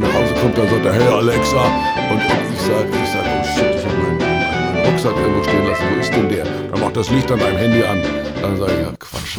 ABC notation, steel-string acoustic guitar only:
X:1
M:4/4
L:1/8
Q:"Swing" 1/4=188
K:G
V:1 name="Steel-string acoustic guitar"
[D,A,CFA] z [D,A,CFA] z [D,A,CFA] z [D,A,CFA] z | [D,G,CDG] z [D,G,CDG] z [D,G,CDG] z [D,G,CDG] z | [D,F,B,DG] z [D,F,B,DG] z [D,F,B,DG] z [D,F,B,DG] z | [E,G,B,F] z [E,G,B,F] z [E,G,B,F] z [E,G,B,F] z |
[D,A,CFA] z [D,A,CFA] z [D,A,CFA] z [D,A,CFA] z | [D,F,B,DG] z [D,F,B,DG] z [D,F,B,DG] z [D,F,B,DG] z | [G,DEc] z [G,DEc] z [G,DEc] z [G,DEc] z |]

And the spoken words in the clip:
nach Hause kommt, dann sagt er, hey Alexa. Und, und ich sage, ich sag, oh shit, ich habe meinen mein, meinen Rucksack irgendwo stehen lassen. Wo ist denn der? Dann macht das Licht an deinem Handy an. Dann sage ich, ja Quatsch,